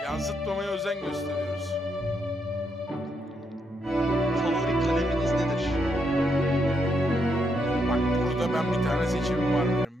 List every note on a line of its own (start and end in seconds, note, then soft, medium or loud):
0.08 0.85 D2 soft
0.08 0.86 D2 soft
0.08 2.88 D5 medium
1.04 2.43 F#2 soft
1.04 1.76 D3 soft
1.04 1.76 D4 soft
1.04 1.76 F#4 soft
1.04 1.76 A4 soft
1.98 2.75 A1 soft
2.47 2.93 G2 soft
2.91 3.87 A2 soft
2.91 3.64 D3 soft
2.91 3.64 D4 soft
2.91 3.65 F#4 soft
2.91 3.64 A4 soft
3.86 5.68 B1 soft
3.86 4.09 D4 soft
3.86 5.23 E4 medium
3.86 4.09 B4 soft
3.86 4.09 F#5 soft
4.10 4.34 F#4 soft
4.10 4.35 D5 soft
4.33 4.58 D4 soft
4.33 4.58 B4 soft
4.33 4.57 F#5 soft
4.57 4.81 F#4 soft
4.57 4.81 D5 soft
4.80 5.03 D4 soft
4.80 5.02 B4 soft
4.80 5.02 F#5 soft
5.03 5.26 F#4 soft
5.03 5.26 D5 soft
5.26 5.63 D4 medium
5.26 5.49 D4 soft
5.26 5.49 B4 soft
5.26 5.49 F#5 soft
5.48 5.73 F#4 soft
5.48 5.72 D5 soft
5.64 5.72 D4 soft
5.71 7.55 F#1 soft
5.71 7.09 C#4 medium
5.71 5.93 E4 soft
5.71 5.93 A#4 soft
5.71 5.93 F#5 soft
5.94 6.18 F#4 soft
5.94 6.18 C#5 soft
5.94 6.18 E5 soft
6.17 6.41 E4 soft
6.17 6.41 A#4 soft
6.17 6.41 F#5 soft
6.39 6.63 F#4 soft
6.39 6.64 C#5 soft
6.39 6.65 E5 soft
6.63 6.85 E4 soft
6.63 6.86 A#4 soft
6.63 6.86 F#5 soft
6.85 7.09 F#4 soft
6.85 7.10 C#5 soft
6.85 7.09 E5 soft
7.09 7.55 A#3 medium
7.09 7.32 E4 soft
7.09 7.33 A#4 soft
7.09 7.33 F#5 soft
7.32 7.55 F#4 soft
7.32 7.55 C#5 soft
7.32 7.55 E5 soft
7.54 9.85 B1 soft
7.54 8.43 B3 medium
7.54 7.76 D4 soft
7.54 7.77 B4 soft
7.54 7.76 F#5 soft
7.77 8.00 F#4 soft
7.77 8.00 D5 soft
7.99 8.22 D4 soft
7.99 8.23 B4 soft
7.99 8.23 F#5 soft
8.23 8.45 F#4 soft
8.23 8.46 D5 soft
8.45 9.85 F#3 medium
8.45 8.67 D4 soft
8.45 8.67 B4 soft
8.45 8.67 F#5 soft
8.69 8.92 F#4 soft
8.69 8.92 D5 soft
8.90 9.14 D4 soft
8.90 9.15 B4 soft
8.90 9.14 F#5 soft
9.12 9.37 F#4 soft
9.12 9.36 D5 soft
9.12 9.38 D5 soft
9.36 9.58 D4 soft
9.36 9.59 B4 soft
9.36 9.58 F#5 soft
9.59 9.83 F#4 soft
9.59 9.82 D5 soft
9.59 9.83 D5 soft
9.81 9.85 F#5 soft